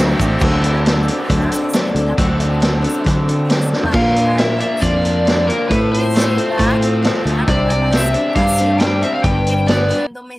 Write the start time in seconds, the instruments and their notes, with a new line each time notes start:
Already playing: fingered electric bass D2, steel-string acoustic guitar D3, overdriven electric guitar A3, string section F#4 C5 D5
0.00 steel-string acoustic guitar F#3 C4 D4 A4, overdriven electric guitar F#4
0.19 fingered electric bass A1, overdriven electric guitar A3 F#4, steel-string acoustic guitar C4 D4 A4, kick, ride, shaker
0.40 fingered electric bass D2, steel-string acoustic guitar D3 F#3 C4 D4 A4, overdriven electric guitar F#4, kick, crash
0.62 steel-string acoustic guitar C4 D4 A4, closed hi-hat
0.85 steel-string acoustic guitar F#3 C4 D4 A4, snare, closed hi-hat
1.08 steel-string acoustic guitar C4 D4 A4, closed hi-hat
1.29 fingered electric bass D2, steel-string acoustic guitar D3 F#3 C4 D4 A4, kick, closed hi-hat
1.52 steel-string acoustic guitar D4 A4, closed hi-hat
1.56 steel-string acoustic guitar C4
1.73 steel-string acoustic guitar F#3 C4 D4 A4, snare, closed hi-hat
1.95 fingered electric bass D2, steel-string acoustic guitar D4 A4, closed hi-hat
1.99 steel-string acoustic guitar C4
2.18 fingered electric bass D2, steel-string acoustic guitar D3 F#3 C4 D4 A4, overdriven electric guitar F#4, kick, closed hi-hat
2.38 steel-string acoustic guitar C4 D4 A4, closed hi-hat
2.60 steel-string acoustic guitar F#3 C4 D4 A4, snare, closed hi-hat
2.82 steel-string acoustic guitar C4 D4 A4, closed hi-hat
3.04 steel-string acoustic guitar D3 F#3 C4 D4 A4, fingered electric bass D3, kick, closed hi-hat
3.28 steel-string acoustic guitar C4 D4 A4, closed hi-hat
3.49 steel-string acoustic guitar F#3 C4 D4 A4, snare, closed hi-hat
3.70 steel-string acoustic guitar C4 D4 A4, snare
3.83 floor tom
3.92 steel-string acoustic guitar A#2 D3 F3 A#3 D4 A#4, fingered electric bass A#2, electric slide guitar F5, kick, crash
4.14 steel-string acoustic guitar F3 A#3 D4 A#4, closed hi-hat
4.35 steel-string acoustic guitar F3 A#3 D4 A#4, electric slide guitar E5, snare, closed hi-hat
4.57 steel-string acoustic guitar F3 A#3 D4 A#4, electric slide guitar E5, closed hi-hat
4.80 fingered electric bass F2, steel-string acoustic guitar A#2 D3 F3 A#3 D4 A#4, overdriven electric guitar F4, electric slide guitar D5, kick, closed hi-hat
5.01 steel-string acoustic guitar A#3 D4 A#4, closed hi-hat
5.06 steel-string acoustic guitar F3
5.25 overdriven electric guitar D3, steel-string acoustic guitar F3 A#3 D4 A#4, snare, closed hi-hat
5.47 steel-string acoustic guitar A#3 D4 A#4, electric slide guitar A#4, closed hi-hat
5.52 steel-string acoustic guitar F3
5.69 fingered electric bass A2, overdriven electric guitar A2, steel-string acoustic guitar A3, electric slide guitar B4, kick, closed hi-hat
5.73 steel-string acoustic guitar C4 F4 A4
5.91 steel-string acoustic guitar C4 F4 A4, electric slide guitar C5, closed hi-hat
6.13 steel-string acoustic guitar A3 C4 F4 A4, snare, closed hi-hat
6.37 steel-string acoustic guitar C4 F4 A4, closed hi-hat
6.58 fingered electric bass A2, steel-string acoustic guitar A3 C4 F4 A4, kick, closed hi-hat
6.81 steel-string acoustic guitar C4 F4 A4, closed hi-hat
7.02 overdriven electric guitar F3, steel-string acoustic guitar A3 C4 F4 A4, snare, closed hi-hat
7.25 fingered electric bass D2, overdriven electric guitar A3, steel-string acoustic guitar C4 F4 A4, closed hi-hat
7.47 fingered electric bass C2, steel-string acoustic guitar C3 G3 C4 D4 C5, electric slide guitar D5, kick, closed hi-hat
7.69 steel-string acoustic guitar C4 D4 C5, electric slide guitar D5, closed hi-hat
7.92 steel-string acoustic guitar G3 C4 D4, snare, closed hi-hat
7.96 steel-string acoustic guitar C5, electric slide guitar E5
8.13 steel-string acoustic guitar C4 D4 C5, closed hi-hat
8.35 fingered electric bass G2, steel-string acoustic guitar C3 G3 C4 D4 C5, overdriven electric guitar G4, electric slide guitar F5, kick, closed hi-hat
8.58 steel-string acoustic guitar C4 D4 C5, closed hi-hat
8.78 steel-string acoustic guitar G3 C4 D4 C5, electric slide guitar G5, snare, closed hi-hat
9.02 steel-string acoustic guitar C4 D4 C5, electric slide guitar E5, closed hi-hat
9.13 electric slide guitar F5
9.23 fingered electric bass G1, steel-string acoustic guitar G2 D3 G3 B3 D4 B4, electric slide guitar G5, kick, closed hi-hat
9.45 steel-string acoustic guitar G3 B3 D4 B4, closed hi-hat
9.66 steel-string acoustic guitar G3 B3 D4 B4, electric slide guitar D5, snare, closed hi-hat
9.89 steel-string acoustic guitar G3 B3 D4 B4, closed hi-hat